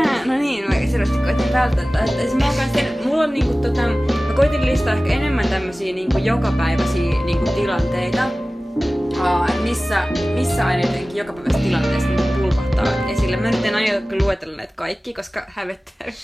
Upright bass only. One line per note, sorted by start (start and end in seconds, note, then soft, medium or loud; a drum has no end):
0.72 2.02 C2 loud
2.07 2.23 A#1 loud
2.28 muted upright bass stroke soft
2.40 2.83 A#1 medium
3.41 4.72 D2 loud
4.75 5.11 F2 loud
5.10 5.52 C2 medium
6.11 7.42 C2 loud
7.46 7.62 A#1 loud
7.67 muted upright bass stroke soft
7.79 8.22 A#1 medium
8.81 10.11 D2 loud
10.16 10.51 F2 loud
10.49 10.92 C2 medium
11.50 12.81 C2 loud
12.85 13.02 A#1 loud
13.07 muted upright bass stroke soft
13.19 13.61 A#1 medium